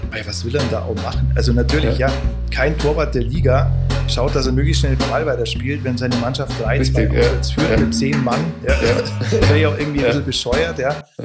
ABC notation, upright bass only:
X:1
M:4/4
L:1/8
Q:"Swing" 1/4=109
K:C
V:1 name="Upright bass" clef=bass
F,,4 C,,4 | _B,,,3 _A,,, F,,,4 | C,,2 B,,,2 G,,,2- (3G,,, C,, B,,, | C,,3 B,,, E,,4 |
_A,,2 G,, z F,, z _E,,2 |]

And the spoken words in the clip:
was will er denn da auch machen? Also natürlich, ja, ja kein Torwart der Liga schaut, dass er möglichst schnell den Ball weiterspielt, wenn seine Mannschaft 3-2 auswärts ja, führt ja. mit zehn Mann. Ja, ja. wäre ja auch irgendwie ein bisschen bescheuert. Ja.